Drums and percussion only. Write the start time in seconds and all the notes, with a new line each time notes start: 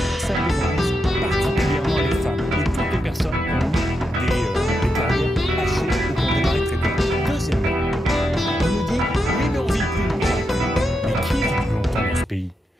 0.23 floor tom
0.36 floor tom
0.49 kick, mid tom
0.64 floor tom
0.78 mid tom
1.04 kick, floor tom
1.44 floor tom, mid tom
1.58 kick, snare
1.84 floor tom, mid tom
1.98 floor tom
2.11 kick, floor tom
2.38 floor tom
2.52 floor tom
2.66 kick, mid tom
2.79 floor tom
2.93 mid tom
3.20 kick, floor tom
3.61 floor tom, mid tom
3.74 kick, snare
4.01 floor tom, mid tom
4.15 floor tom
4.28 kick, floor tom
4.55 floor tom
4.68 floor tom
4.82 kick, mid tom
4.96 floor tom
5.09 mid tom
5.36 kick, floor tom
5.77 floor tom, mid tom
5.90 kick, snare
6.18 floor tom, mid tom
6.31 floor tom
6.44 kick, floor tom
6.85 floor tom
6.98 kick, snare, mid tom
7.12 floor tom
7.25 mid tom
7.52 kick, floor tom
7.93 floor tom, mid tom
8.06 kick, snare
8.33 mid tom
8.47 floor tom
8.60 kick, floor tom
8.88 floor tom
9.01 floor tom
9.15 kick, mid tom
9.29 floor tom
9.42 mid tom
9.69 kick, floor tom
10.10 floor tom, mid tom
10.22 kick, snare
10.49 floor tom, mid tom
10.63 floor tom
10.76 kick, floor tom
11.04 floor tom
11.17 floor tom
11.30 kick, mid tom
11.44 floor tom
11.58 mid tom
11.84 kick, floor tom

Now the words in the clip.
Ça pénalise particulièrement les femmes et toutes les personnes qui ont eu des, euh, des carrières hachées ou qui ont démarré très tôt. Deuxièmement, on nous dit oui, mais on vit plus longtemps. Mais qui vit plus longtemps dans ce pays?